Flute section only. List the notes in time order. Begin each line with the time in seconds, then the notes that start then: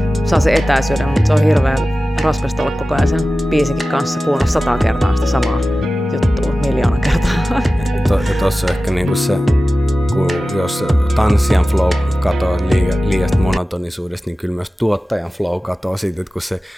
Already playing: F#5 G#5 A#5
2.98 G#4 D#5 D#6
5.82 F#5 G#5 A#5
9.07 B4 F5 D#6
12.71 F#5 G#5 A#5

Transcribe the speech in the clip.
saa se etäisyyden, mutta se on hirveän raskasta olla koko ajan sen biisinkin kanssa kuunnella sata kertaa sitä samaa juttua miljoonan kertaa. tuossa ehkä niinku se kun jos tanssijan flow katoaa liiasta monotonisuudesta, niin kyllä myös tuottajan flow katoaa siitä, että kun se,